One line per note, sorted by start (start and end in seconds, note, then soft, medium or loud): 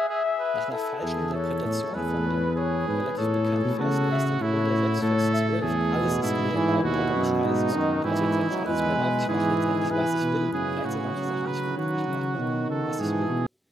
0.08 0.23 G#4 medium
0.08 0.70 E5 medium
0.39 0.70 B4 medium
0.71 1.00 E4 medium
0.71 1.30 A4 medium
1.01 1.61 E2 medium
1.01 1.35 G#4 medium
1.33 1.96 A4 medium
1.33 1.64 C#5 medium
1.65 1.79 A2 medium
1.65 1.95 C#5 medium
1.94 2.86 E2 medium
1.94 2.26 G#4 medium
1.94 2.56 B4 medium
2.27 2.59 B4 medium
2.56 3.17 G#4 medium
2.56 2.87 C#5 medium
2.88 3.01 G#2 medium
2.88 3.20 B4 medium
3.18 3.64 A2 medium
3.18 3.78 A4 medium
3.18 3.82 C#5 medium
3.65 3.71 B2 medium
3.80 4.39 C#3 medium
3.80 4.44 F#4 medium
3.80 4.10 A4 medium
4.11 4.25 E5 medium
4.40 5.00 A2 medium
4.40 5.01 E4 medium
4.40 5.01 C#5 medium
5.01 5.61 A2 medium
5.01 5.61 A4 medium
5.01 5.32 C#5 medium
5.33 5.47 E5 medium
5.62 6.21 E2 medium
5.62 6.21 G#4 medium
5.92 6.48 B2 medium
6.23 6.52 G#2 medium
6.23 6.82 E4 medium
6.53 6.83 G#2 medium
6.53 6.83 E3 medium
6.83 7.13 D#2 medium
6.83 7.76 B2 loud
6.83 7.22 F#4 medium
7.14 7.46 F#2 medium
7.45 7.74 G#2 medium
7.45 8.01 D#4 medium
7.75 8.04 F#2 medium
7.75 8.04 D#3 medium
8.04 8.43 G#2 medium
8.04 8.50 E3 medium
8.04 8.64 E4 medium
8.50 8.65 F#3 medium
8.66 8.99 E2 medium
8.66 9.27 G#3 medium
8.66 9.27 B4 medium
8.97 9.28 B2 medium
9.28 9.89 G#2 medium
9.28 9.89 E3 medium
9.28 9.92 G#4 medium
9.90 10.04 G#2 medium
9.90 10.52 E3 medium
9.90 10.52 B4 medium
10.22 10.52 B2 medium
10.53 10.82 F#2 medium
10.53 11.12 C#3 medium
10.53 10.86 G#4 medium
10.84 11.15 A2 medium
10.84 11.48 F#4 medium
11.15 11.76 C#3 medium
11.15 11.76 F#3 medium
11.47 11.77 B4 medium
11.77 12.07 D#3 medium
11.77 12.40 F#3 medium
11.77 12.68 F#4 medium
12.08 12.38 C#3 medium
12.38 12.68 B2 medium
12.38 13.02 D#3 medium
12.69 12.83 C#3 medium
12.69 13.01 A4 medium
12.99 13.29 G#2 medium
12.99 13.44 E3 medium
12.99 13.47 G#4 medium
13.30 13.47 B2 medium